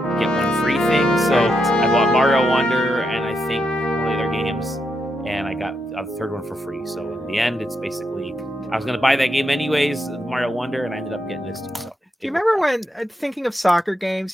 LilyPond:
<<
  \new Staff \with { instrumentName = "Trumpet" } { \time 4/4 \key aes \major \tempo 4 = 81 ees'4 f'8. g'16 aes'4 bes'4 | g'2. r4 | ees''2. ees''4 | g''2 g''2 | }
  \new Staff \with { instrumentName = "Flugelhorn" } { \time 4/4 \key aes \major bes8 r8 bes4 bes4 bes4 | bes2.~ bes8 r8 | c''2. c''8 des''8 | ees''2 ees''2 | }
  \new Staff \with { instrumentName = "Euphonium" } { \time 4/4 \key aes \major f8 r8 f4 f4 f4 | ees2.~ ees8 r8 | aes'8 f'4 ees'8 f'4 ees'4 | des'8 c'4 bes8 des'4. r8 | }
  \new Staff \with { instrumentName = "French horn" } { \time 4/4 \key aes \major bes8 r8 bes4 bes4 bes4 | bes4 bes4 c'8. des'16 ees'4 | c'4 aes8 bes8 c'8 aes8 c'8 aes8 | f2 ees8 f8 g8 bes8 | }
  \new Staff \with { instrumentName = "Tuba" } { \clef bass \time 4/4 \key aes \major des,2.~ des,8 r8 | ees,2.~ ees,8 r8 | aes,,2. c,4 | bes,,2. g,,4 | }
>>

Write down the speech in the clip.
get one free thing. So Nice. I bought Mario Wonder, and I think one of the other games, and I got a third one for free. So in the end, it's basically I was going to buy that game anyways, Mario Wonder, and I ended up getting this too. So Do you remember when uh, thinking of soccer games?